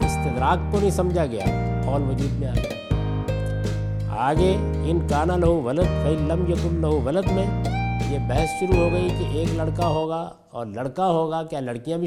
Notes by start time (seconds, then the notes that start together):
0.00 D#2 D#3 G3 A#3 D#4 A#4 G5, kick, ride
0.37 D#2, ride
0.74 snare, ride
1.10 ride
1.40 G5
1.45 A#1 G3 A#3 D#4 A#4 F5, kick, ride
1.83 ride
2.18 snare, ride
2.55 D#5, kick, ride
2.64 D5
2.70 D#5
2.90 G#1 G#2 G#3 C4 D#4 A#4, kick, ride
3.27 G#1 C5, ride
3.64 snare, ride
4.00 ride
4.36 D#2 G#3 C4 D#4 A#4, kick, ride
4.73 ride
5.09 snare, ride
5.45 kick, ride
5.81 D#2 D#3 G3 A#3 D#4 A#4 D#5, kick, ride
6.18 D#2, ride
6.55 snare, ride
6.91 ride
7.22 G3 A#3 D#4 A#4 D#5
7.27 A#1 F5, kick, ride
7.64 G5, ride
8.00 snare, ride
8.36 G5, kick, ride
8.71 G#1 G#2 G#3 C4 D#4 A#4 G#5, kick, ride
9.07 G#1 A#5, ride
9.45 snare, ride
9.81 A#5, ride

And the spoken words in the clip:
استدراک کو نہیں سمجھا گیا، تو اول وجود میں آ گیا آگے، ان کانا لہو ولد فی لم یق لہو ولد میں یہ بحث شروع ہو گئی کہ ایک لڑکا ہوگا اور لڑکا ہوگا، کیا لڑکیاں بھی